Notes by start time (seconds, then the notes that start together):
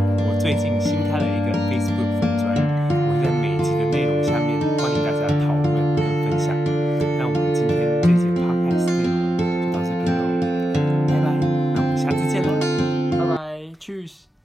Already playing: G2 A#3 D4 A#4
0.18 D4
0.52 A#4
0.85 D4
1.20 A#3
1.54 A#4
1.88 D4
2.22 A#3
2.56 D3
2.90 F4
3.24 A4
3.59 F4
3.92 D4
4.28 A4
4.61 D#4
4.78 F4
4.95 D4
5.29 D3
5.64 F4
5.97 A4
6.31 F4
6.66 D4
7.01 A4
7.35 F4
7.69 D4
8.03 F3
8.36 C4
8.71 D#4
8.87 F4
9.04 C4
9.39 A4
9.74 F4
10.06 C4
10.42 F4
10.75 D3
11.08 C4
11.42 F4
11.76 C4
12.11 A4
12.44 D#4
12.61 F4
12.78 C4
13.12 F4